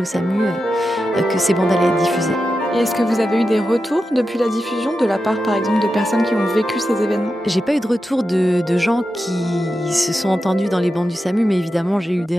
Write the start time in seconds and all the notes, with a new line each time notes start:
Already playing: A#4
0.00 C3 G3
0.12 C2 C3 C4 A4 C5
0.37 C3 C4 C5 C6
0.63 A#2 A#3 A#4 A#5
0.96 A2 A3 A4 A5
1.12 G2 G3 G4 E5 G5
1.37 F2 F3 F4 F5
1.60 F2 F3 F4 D5 F5
2.09 E2 G3 C4 C5
2.34 C6
2.59 D2 F3 D4 D5 A#5
2.85 F5
3.10 C3 G3 E4 E5 G5
3.61 E5
3.87 G5
4.13 A#2 A#3 F4 D5
4.39 D6
4.63 G2 A#3 E4 D5 C6
4.98 A#5
5.12 A2 A3 E4 C5
5.39 C6
5.62 F2 A3 D4 D5 A#5
5.95 A5
6.11 G2 A#3 F4 A#4 D5
6.37 D6
6.61 C3 A#3 E4 C5 C6
6.89 G5
7.12 F2 A3 F4 A4 F5
8.16 F2 C4 F5
8.40 A3 C5 F5
8.65 C2 A#4
8.91 A3 F5
8.99 A4
9.15 C2 G4 E5
9.40 A#3 F4 E5
9.64 D2 F4
9.89 A3 F5
10.14 E2 C4
10.38 C4 C5 G5
10.64 D3 A#4 D5
10.89 D4 F4 F5
11.14 C3 G4 E5
11.40 C4 E5
11.66 G2
11.92 C4 E5
12.17 A#2 A#3 D4 F5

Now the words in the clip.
au SAMU, que ces bandes allaient être diffusées. Et est-ce que vous avez eu des retours depuis la diffusion de la part, par exemple, de personnes qui ont vécu ces événements? J'ai pas eu de retour de, de, gens qui se sont entendus dans les bandes du SAMU, mais évidemment, j'ai eu des